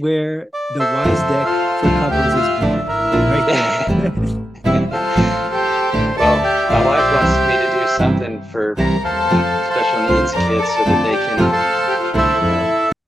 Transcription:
0.54 bandoneon D5
0.79 bandoneon A4 C5 E5
1.04 double bass F2, nylon-string guitar C3 F3 A3 C4 F4
1.44 violin section F4, bandoneon A4 C5 F5
1.83 double bass C2, nylon-string guitar D3 F3 A3 D4 E4, violin section F4, bandoneon F5
2.09 double bass D2, violin section G4, bandoneon E5 G5
2.36 violin section F4, bandoneon F5
2.61 double bass A1, nylon-string guitar D3 F3 A3 D4 E4, violin section D4, bandoneon D5
2.87 double bass G#1, violin section E4, bandoneon A#4 E5
3.12 double bass A#1, nylon-string guitar D3 A#3 D4 F4
3.88 double bass F1, nylon-string guitar E3 G3 C4 E4
4.14 double bass A1
4.65 double bass E1, nylon-string guitar E3 G3 C4 E4, violin section E4, bandoneon E5
4.90 violin section F4, bandoneon A4 C5 F5
5.17 double bass A1, nylon-string guitar F3 A3 C4 F4
5.53 violin section G4, bandoneon C5 G5
5.91 double bass A1, nylon-string guitar D3 A3 D4 E4, violin section G4, bandoneon G5
6.17 double bass D2, violin section A4, bandoneon D5 E5 A5
6.43 violin section G4, bandoneon G5
6.69 double bass A1, nylon-string guitar D3 A3 D4 E4, violin section F4, bandoneon F5
6.95 double bass A#1, violin section G4, bandoneon C5 E5 G5
7.21 double bass C2, nylon-string guitar C3 E3 G3 C4 E4
7.98 double bass G1, nylon-string guitar C3 E3 G3 C4 E4
8.77 double bass C2, nylon-string guitar C3 E3 G3 C4 E4, violin section A#4, bandoneon A#5
9.05 double bass D#2, violin section A4, bandoneon C5 F5 A5
9.30 double bass F2, nylon-string guitar C3 F3 A3 C4 F4
9.70 violin section A4, bandoneon C5 F5 A5
10.07 double bass C2, nylon-string guitar D3 A3 C4 F4, violin section C5, bandoneon C6
10.33 double bass F2, violin section A#4, bandoneon D5 A#5
10.59 violin section A4, bandoneon A5
10.65 violin section A#4, bandoneon A#5
10.72 violin section A4, bandoneon A5
10.86 double bass F2, nylon-string guitar D3 A3 C4 F4
11.11 violin section G4, bandoneon G5
11.37 double bass F2, nylon-string guitar C3 F3 A3 C4 F4, violin section F4, bandoneon A4 C5 F5
11.50 violin section A4, bandoneon C5 F5 A5
11.87 violin section G4, bandoneon G5
12.01 violin section F4, bandoneon F5
12.13 double bass C2, nylon-string guitar D3 A3 D4 E4, violin section E4
12.18 bandoneon A4 E5
12.40 double bass F2

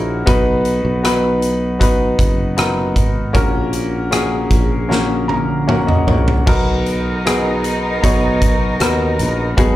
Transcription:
Already playing: fretless electric bass A#1, grand piano A#3 D#4 E4 F#4 A#4 C#5
0.26 fretless electric bass B1, grand piano B3 D#4 F#4 B4, kick, closed hi-hat
0.65 closed hi-hat
0.85 fretless electric bass B1
1.03 grand piano B3 D#4 F#4 B4, cross-stick, closed hi-hat
1.42 closed hi-hat
1.79 grand piano B3 D#4 F#4 B4, kick, closed hi-hat
2.19 fretless electric bass F#1, kick, closed hi-hat
2.57 grand piano B3 D#4 F#4 A#4, cross-stick, closed hi-hat
2.96 fretless electric bass G#1, kick, closed hi-hat
3.33 fretless electric bass A#1, grand piano A#2 A#3 C#4 F#4 A#4, kick, closed hi-hat
3.73 closed hi-hat
4.11 grand piano A#3 C#4 F#4 G#4, cross-stick, closed hi-hat
4.50 fretless electric bass A#1, kick, closed hi-hat
4.89 grand piano A#3 C#4 F#4 A#4, snare
5.28 grand piano A#5, high tom
5.67 grand piano A#3 C#4 F#4 A#4 F#5, mid tom
5.87 grand piano D#5, mid tom
6.07 fretless electric bass A#1, grand piano C#5, floor tom
6.28 floor tom
6.46 fretless electric bass B1, grand piano B3 D#4 F#4 A#4, string section B3 D#4 A#4, kick, crash
6.86 closed hi-hat
7.25 grand piano B3 D#4 F#4 G#4, cross-stick, closed hi-hat
7.64 closed hi-hat
8.02 fretless electric bass B1, grand piano B3 D#4 F#4 C#5, kick, closed hi-hat
8.42 kick, closed hi-hat
8.80 fretless electric bass D#2, grand piano B3 D#4 F#4 A#4, cross-stick, closed hi-hat
9.19 fretless electric bass A#1, closed hi-hat
9.57 fretless electric bass B1, grand piano B2 B3 D#4 F#4 G#4, string section G#3 B3 F#4, kick, closed hi-hat

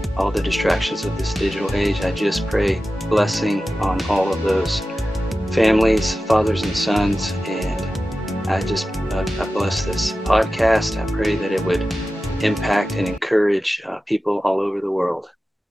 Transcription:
Already playing: analog synth pad C#4 A4
0.04 analog synth bass A1, analog synth pad E3 A3, kick, closed hi-hat
0.20 analog synth bass A1, closed hi-hat
0.37 analog synth bass A1, closed hi-hat
0.53 analog synth bass A1, closed hi-hat
0.70 analog synth bass A1, snare, closed hi-hat
1.03 analog synth bass A1, closed hi-hat
1.19 analog synth bass A1, closed hi-hat
1.36 analog synth bass A1, kick, snare, closed hi-hat
1.52 closed hi-hat
1.69 analog synth bass E1, closed hi-hat, mid tom
1.85 analog synth bass A1, closed hi-hat
2.02 analog synth bass A1, closed hi-hat
2.18 closed hi-hat
2.35 analog synth bass A1, closed hi-hat
2.51 analog synth bass A1, closed hi-hat
2.68 analog synth bass A1, analog synth pad B4, kick, closed hi-hat
2.84 analog synth bass A1, closed hi-hat
3.01 analog synth bass A1, closed hi-hat
3.17 analog synth bass A2, closed hi-hat
3.34 analog synth bass A1, closed hi-hat
3.50 closed hi-hat
3.67 analog synth bass A1, closed hi-hat, mid tom
3.83 analog synth bass A1, closed hi-hat
4.00 analog synth bass E2, kick, snare, closed hi-hat
4.16 closed hi-hat
4.33 analog synth bass E2, closed hi-hat
4.49 analog synth bass E2, closed hi-hat
4.66 analog synth bass A1, closed hi-hat
4.82 closed hi-hat
4.98 analog synth bass A1, closed hi-hat
5.15 analog synth bass A1, closed hi-hat
5.31 analog synth bass F#1, fm electric piano F#3 A3 C#4 A4, analog synth pad F#3 A4, soft synth lead F#4, kick, closed hi-hat
5.48 analog synth bass F#1, closed hi-hat
5.64 analog synth bass F#1, closed hi-hat
5.81 analog synth bass F#1, closed hi-hat
5.97 analog synth bass F#1, snare, closed hi-hat
6.30 analog synth bass F#1, soft synth lead E4, closed hi-hat
6.47 analog synth bass F#1, fm electric piano F#3 A3 C#4 A4, closed hi-hat
6.63 analog synth bass F#1, kick, snare, closed hi-hat
6.80 closed hi-hat
6.96 analog synth bass E1, closed hi-hat, mid tom
7.13 analog synth bass F#1, closed hi-hat
7.29 analog synth bass F#1, closed hi-hat
7.46 closed hi-hat
7.62 analog synth bass F#1, closed hi-hat
7.79 analog synth bass F#1, closed hi-hat
7.95 analog synth bass F#1, fm electric piano F#3 A3 C#4 B4, kick, closed hi-hat
8.12 analog synth bass F#1, closed hi-hat
8.28 analog synth bass F#1, closed hi-hat
8.45 analog synth bass F#2, closed hi-hat
8.61 analog synth bass F#1, soft synth lead F#4, closed hi-hat, mid tom
8.78 closed hi-hat
8.94 analog synth bass F#1, closed hi-hat
9.11 analog synth bass F#1, fm electric piano F#3 A3 C#4 C#5, closed hi-hat
9.27 analog synth bass F#1, kick, snare, closed hi-hat
9.44 closed hi-hat
9.60 analog synth bass F#2, closed hi-hat, mid tom
9.77 analog synth bass F#1, closed hi-hat
9.93 analog synth bass A1, closed hi-hat
10.10 closed hi-hat
10.26 analog synth bass A1, closed hi-hat
10.42 analog synth bass A1, closed hi-hat
10.59 analog synth bass A1, fm electric piano E3 A3 C#4 A4, analog synth pad E3 C#4, soft synth lead E4, kick, closed hi-hat
10.75 analog synth bass A1, closed hi-hat
10.92 analog synth bass A1, closed hi-hat
11.08 analog synth bass A1, closed hi-hat
11.25 analog synth bass A1, snare, closed hi-hat
11.58 analog synth bass A1, soft synth lead C#4, closed hi-hat
11.74 analog synth bass A1, fm electric piano E3 A3 C#4 A4, closed hi-hat
11.91 analog synth bass A1, kick, snare, closed hi-hat
12.07 closed hi-hat
12.24 analog synth bass E1, closed hi-hat, mid tom
12.40 analog synth bass A1, closed hi-hat
12.57 analog synth bass A1, closed hi-hat
12.73 closed hi-hat
12.90 analog synth bass A1, closed hi-hat
13.06 analog synth bass A1, closed hi-hat

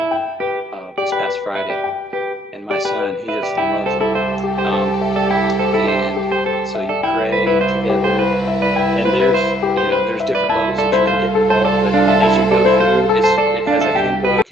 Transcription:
Already playing: clean electric guitar E4, grand piano E5
0.11 grand piano G5
0.40 clean electric guitar G4, grand piano B4
0.98 grand piano G4, clean electric guitar D5
1.12 clean electric guitar B4, grand piano G5
1.27 grand piano B4
1.55 clean electric guitar B4, grand piano E5
1.70 clean electric guitar G4, grand piano D5
1.84 grand piano G5
2.13 clean electric guitar G4, grand piano B4
2.70 grand piano G4, clean electric guitar D5
2.85 clean electric guitar B4, grand piano G5
3.00 grand piano B4
3.28 clean electric guitar B4, grand piano E5
3.43 clean electric guitar G4, grand piano D5
3.57 cello C2, clean electric guitar E4, violin section G4 A4, french horn G4, grand piano G5
3.86 clean electric guitar A4, grand piano C5
4.00 clean electric guitar E4, grand piano A4
4.15 clean electric guitar C5, grand piano E5
4.43 grand piano G4
4.58 clean electric guitar C5, grand piano G5
4.72 clean electric guitar A4, grand piano C5
5.01 grand piano E5
5.15 clean electric guitar A4, grand piano D5
5.30 clean electric guitar E4, grand piano G5
5.59 clean electric guitar A4, grand piano C5
5.73 clean electric guitar E4, grand piano A4
5.87 clean electric guitar C5, grand piano E5
6.17 grand piano G4
6.31 clean electric guitar C5, grand piano G5
6.46 clean electric guitar A4, grand piano C5
6.75 grand piano E5
6.89 clean electric guitar A4, grand piano D5
7.03 cello C2, violin section E4 B4, clean electric guitar E4, french horn B4, grand piano G5
7.32 clean electric guitar B4, grand piano C5
7.46 clean electric guitar E4, grand piano B4
7.61 clean electric guitar C5, grand piano E5
7.89 grand piano G4
8.04 clean electric guitar C5, grand piano G5
8.19 clean electric guitar B4, grand piano C5
8.47 grand piano E5
8.62 clean electric guitar B4, grand piano D5
8.76 clean electric guitar E4, grand piano G5
9.05 clean electric guitar B4, grand piano C5
9.20 clean electric guitar E4, grand piano B4
9.34 clean electric guitar C5, grand piano E5
9.63 grand piano G4
9.77 clean electric guitar C5, grand piano G5
9.91 clean electric guitar B4, grand piano C5
10.20 grand piano E5
10.35 clean electric guitar B4, grand piano D5
10.49 cello C2, clean electric guitar E4, violin section F4 A4, french horn A4, grand piano A5
10.78 clean electric guitar A4, grand piano D5
10.92 clean electric guitar E4, grand piano C5
11.06 clean electric guitar C5, grand piano F5
11.35 grand piano A4
11.50 clean electric guitar C5, grand piano A5
11.64 clean electric guitar A4, grand piano D5
11.93 clean electric guitar D4, grand piano F5
12.07 clean electric guitar A4, grand piano E5
12.22 clean electric guitar E4, grand piano A5
12.51 clean electric guitar A4, grand piano D5
12.65 clean electric guitar E4, grand piano C5
12.80 clean electric guitar C5, grand piano F5
13.09 grand piano A4
13.24 clean electric guitar C5, grand piano A5
13.38 clean electric guitar A4, grand piano D5
13.66 clean electric guitar D4, grand piano F5
13.80 clean electric guitar A4, grand piano E5
13.95 cello C2, french horn G4, violin section G4 A4, clean electric guitar G4, grand piano G5
14.24 grand piano B4, clean electric guitar B4
14.38 clean electric guitar G4, grand piano A4

